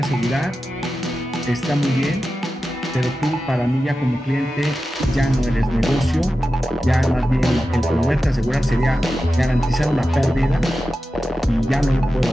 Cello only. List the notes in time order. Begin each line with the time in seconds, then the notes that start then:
0.03 F#3
0.63 F#3
1.03 B3
1.83 A3
2.23 G3
2.63 E3
3.23 E3
3.83 D3
4.23 D3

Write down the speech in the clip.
asegurar, está muy bien, pero tú para mí ya como cliente ya no eres negocio, ya más bien el volverte a asegurar sería garantizar una pérdida y ya no lo puedo